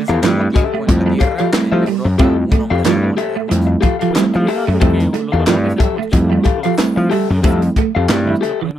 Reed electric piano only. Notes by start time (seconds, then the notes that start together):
0.22 G3 A3 C4 E4
0.87 G3 A3 C4 E4
1.53 G3 A3 C4 E4
2.18 G3 A3 C4 E4
2.84 G3 A3 C4 E4
3.50 G3 A3 C4 E4
4.16 G3 A3 C4 E4
4.81 G3 A3 C4 E4
5.47 G3 A3 C4 E4
6.13 G3 A3 C4 E4
6.78 G3 A3 C4 E4
7.44 G3 A3 C4 E4
8.09 G3 A3 C4 E4